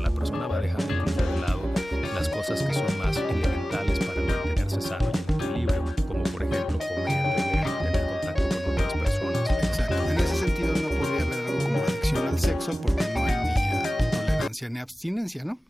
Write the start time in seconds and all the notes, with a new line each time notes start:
0.05 D2 A#2, muted clean electric guitar stroke, kick, muted conga
0.21 D3 G#3 C#4, muted clean electric guitar stroke
0.34 G#3 C#4 D4 G#4 C#5, muted conga, high conga
0.49 F2 D4 G#4 C#5
0.62 F2, muted clean electric guitar stroke, muted conga, high conga
0.77 D3 G#3 C#4, muted clean electric guitar stroke, snare
0.89 F2 A#2 D4 G#4 C#5, low conga
1.05 E2 D3 G#3 C#4, muted clean electric guitar stroke, snare, high conga
1.16 D#2 F3 G3 C#4 E4 F#4 C5, kick, crash, muted conga
1.27 F4 G4 C#5
1.36 snare
1.47 D#3, kick, closed hi-hat, high conga
1.60 A#1 F3 G3 C#4, muted clean electric guitar stroke
1.74 C#2 A#4, muted clean electric guitar stroke, snare, closed hi-hat, muted conga
1.89 C#2 F3 G3 C#4, muted clean electric guitar stroke
2.03 F4 G4 C#5, open hi-hat, high conga, low conga
2.18 D#2 D#3, muted clean electric guitar stroke, snare
2.31 D#5, muted clean electric guitar stroke, closed hi-hat, muted conga
2.47 F3 G3 C#4, muted clean electric guitar stroke
2.60 C#3, closed hi-hat, muted conga, high conga
2.70 A#4
2.76 D#3 F4 G4 C#5
2.88 snare, closed hi-hat, muted conga, high conga
3.03 D#3 G4, muted clean electric guitar stroke, kick
3.15 F3 G3 C#4 F4 G4 D#5, closed hi-hat, low conga
3.31 E2, muted clean electric guitar stroke, high conga
3.43 D#2 F3 G3 C#4 E4 F#4 G4 C5, kick, closed hi-hat, muted conga
3.54 F4 G4 C#5
3.71 D#3 A#4, closed hi-hat, high conga
3.88 C#2 F3 G3 C#4, muted clean electric guitar stroke, kick, snare
4.01 muted clean electric guitar stroke, snare, closed hi-hat
4.15 C#2 F3 G3 C#4, muted clean electric guitar stroke
4.28 F4 G4 D#5, kick, snare, closed hi-hat, muted conga, high conga, low conga
4.44 D#2 D#3, muted clean electric guitar stroke
4.56 G2, muted clean electric guitar stroke, kick, closed hi-hat, muted conga
4.72 F3 G3 C#4, muted clean electric guitar stroke
4.84 F4 G4 C#5, closed hi-hat, muted conga, high conga
5.00 A#2 D#3 F4 G4 C#5, kick, snare
5.12 G3 C#4, muted clean electric guitar stroke, snare, closed hi-hat, muted conga, high conga
5.28 D#3, muted clean electric guitar stroke, kick, snare
5.39 F3 G3 C#4 F4 G4 C#5, closed hi-hat, muted conga, low conga
5.56 E2, muted clean electric guitar stroke, high conga
5.67 D#2 F3 G3 C#4 F4 G4 C#5, kick, closed hi-hat, muted conga
5.85 snare
5.97 D#3, kick, closed hi-hat, muted conga, high conga
6.12 A#1 F3 G3 C#4, muted clean electric guitar stroke
6.24 C#2, muted clean electric guitar stroke, snare, closed hi-hat, muted conga
6.40 C#2 F3 G3 C#4, muted clean electric guitar stroke
6.51 F4 G4 C#5, closed hi-hat, high conga, low conga
6.68 D#2 D#3, muted clean electric guitar stroke, snare
6.80 D#5, muted clean electric guitar stroke, closed hi-hat
6.96 F3 G3 C#4, muted clean electric guitar stroke
7.07 C#3 G5, closed hi-hat, muted conga, high conga
7.24 D#3 F4 G4 C#5
7.36 G3 C#4, snare, closed hi-hat, muted conga, high conga
7.52 D#3, muted clean electric guitar stroke, kick
7.63 G3 C#4 F4 G4 D#5, muted conga, low conga
7.67 snare, closed hi-hat
7.80 E2, muted clean electric guitar stroke, high conga
7.93 D#2 F3 G3 C#4 F4 G4 C#5, kick, closed hi-hat, muted conga
8.22 D#3, closed hi-hat, high conga
8.36 C#2 F3 G3 C#4 C#5, muted clean electric guitar stroke, kick, snare
8.50 muted clean electric guitar stroke, snare, closed hi-hat, muted conga
8.66 C#2 F3 G3 C#4, muted clean electric guitar stroke
8.77 F4 G4 A#4 D#5, kick, closed hi-hat, muted conga, high conga, low conga
8.94 D#2 D#3, muted clean electric guitar stroke
9.05 G2 C#5, muted clean electric guitar stroke, kick, closed hi-hat, muted conga
9.21 F3 G3 C#4, muted clean electric guitar stroke
9.34 A#2 F4 G4 C#5, closed hi-hat, muted conga, high conga
9.47 A#1 D#3 F4 G4 C#5 D#5, kick
9.51 snare
9.61 A#1, muted clean electric guitar stroke, snare, closed hi-hat, muted conga, high conga
9.77 muted clean electric guitar stroke, kick, snare
9.88 F2 F3 G3 C#4 F4 G4 C#5 D#5, open hi-hat, low conga
10.05 E2, muted clean electric guitar stroke, high conga
10.17 D#2 F3 G3 C#4 E4 F#4 A#4 C5, kick, closed hi-hat, muted conga, shaker
10.30 F4 G4 C#5
10.35 snare, shaker
10.44 D#3 A#4, kick, closed hi-hat, high conga
10.48 shaker
10.62 A#1 F3 G3 C#4, muted clean electric guitar stroke, shaker
10.74 C#2, muted clean electric guitar stroke, snare, closed hi-hat, muted conga, shaker
10.88 C#2 F3 G3 C#4 A#4, muted clean electric guitar stroke, shaker
11.02 F4 G4 C#5, closed hi-hat, muted conga, high conga, low conga, shaker
11.18 D#2 D#3, muted clean electric guitar stroke, snare, shaker
11.30 muted clean electric guitar stroke, closed hi-hat, muted conga, shaker
11.46 F3 G3 C#4, muted clean electric guitar stroke, shaker
11.58 C#3, closed hi-hat, high conga, shaker
11.74 D#3 F4 G4 C#5, shaker
11.87 snare, closed hi-hat, high conga, shaker
12.03 D#3, muted clean electric guitar stroke, kick, shaker
12.14 F3 G3 C#4 F4 G4 D#5, snare, closed hi-hat, muted conga, low conga, shaker
12.30 E2, muted clean electric guitar stroke, high conga, shaker
12.43 D#2 F3 G3 C#4 F4 G4 C#5, kick, closed hi-hat, muted conga, shaker
12.61 shaker
12.72 D#3, closed hi-hat, muted conga, high conga, shaker
12.86 C#2 F3 G3 C#4, muted clean electric guitar stroke, kick, snare, shaker
12.98 D5 D#5, muted clean electric guitar stroke, snare, closed hi-hat, muted conga, shaker
13.15 C#2 F3 G3 C#4 G5, muted clean electric guitar stroke, shaker
13.26 F4 G4 D#5 F#5, kick, snare, closed hi-hat, high conga, low conga, shaker
13.43 D#2 D#3, muted clean electric guitar stroke, shaker
13.55 G2 G5, muted clean electric guitar stroke, kick, closed hi-hat, muted conga, shaker
13.71 F3 G3 C#4, muted clean electric guitar stroke, shaker
13.83 F4 G4 C#5 D#5, closed hi-hat, muted conga, high conga, shaker
13.99 A#2 D#3, muted clean electric guitar stroke, kick, snare, shaker
14.11 D#3, muted clean electric guitar stroke, snare, closed hi-hat, muted conga, high conga, shaker
14.28 D#3, muted clean electric guitar stroke, kick, snare, shaker
14.39 F3 G3 C#4 F4 G4 A#4 C#5, closed hi-hat, muted conga, low conga, shaker